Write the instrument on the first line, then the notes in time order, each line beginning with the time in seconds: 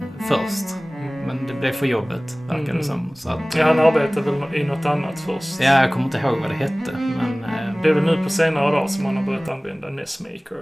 cello
0.19 A3
0.49 G3
0.63 F#3
0.78 E3
0.92 D3
1.08 C#3
1.36 C#3
1.98 B2
3.24 E2
3.40 A3
3.55 B3
3.85 A3
4.10 G3
4.25 F#3
4.41 E3
4.96 F#3
5.13 D#3
5.25 F#3
5.38 E3
5.51 F#3
6.07 D#3
6.64 G3
6.81 B3
6.93 C4
7.21 B3
7.48 A3
7.63 G3
7.76 F#3
8.28 G3
8.43 E3
8.56 G3
8.70 F#3
8.81 G3
9.36 E3